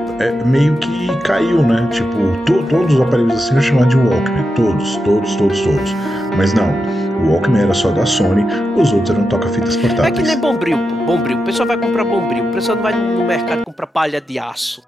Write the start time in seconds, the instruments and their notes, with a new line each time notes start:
Already playing: grand piano A#3
0.00 analog synth bass A#1, grand piano F4
0.27 grand piano A#3
0.54 analog synth bass A#1, grand piano A#4
0.82 grand piano A#3
1.09 analog synth bass G#1, grand piano C#5
1.36 grand piano A#3
1.64 analog synth bass A#1, grand piano F4
1.91 grand piano A#3
2.19 analog synth bass A#1, grand piano A#4
2.47 grand piano A#3
2.74 analog synth bass A#1, grand piano C#5
3.02 grand piano A#3
3.29 analog synth bass G#1, grand piano F4
3.57 grand piano A#3
3.84 analog synth bass A#1, grand piano A#4
4.11 grand piano G3
4.39 analog synth bass A#1, grand piano D#4
4.67 grand piano G3
4.94 grand piano F4
5.22 grand piano G3
5.50 analog synth bass A#1, grand piano G4
5.77 grand piano G3
6.05 grand piano D#4
6.32 grand piano G3
6.60 analog synth bass A#1, grand piano F4
6.87 grand piano G3
7.15 analog synth bass A#1, grand piano G4
7.42 grand piano G3
7.70 analog synth bass A#1, grand piano F4
7.97 grand piano D#4
8.24 analog synth bass A#1, grand piano F4
8.52 grand piano A#3
8.79 analog synth bass A#1, grand piano F4
9.07 grand piano A#3
9.34 analog synth bass A#1, grand piano A#4
9.61 grand piano A#3
9.90 analog synth bass G#1, grand piano F4
10.17 grand piano A#3
10.44 analog synth bass A#1, grand piano A#4
10.72 grand piano A#3
11.00 analog synth bass A#1, grand piano F4
11.27 grand piano A#3
11.55 analog synth bass A#1, grand piano A#4
11.82 grand piano A#3
12.10 grand piano F4
12.37 grand piano A#3
12.65 analog synth bass A#1, grand piano A#4
12.92 grand piano A#3
13.20 analog synth bass A#1, grand piano F4
13.48 grand piano A#3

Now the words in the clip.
é, meio que caiu, né? Tipo, to, todos os aparelhos assim eu chamava de Walkman. Todos, todos, todos, todos. Mas não. O Walkman era só da Sony, os outros eram toca-fitas portáteis. É que nem Bombril, pô. Bombril. O pessoal vai comprar Bombril. O pessoal não vai no, no mercado comprar palha de aço.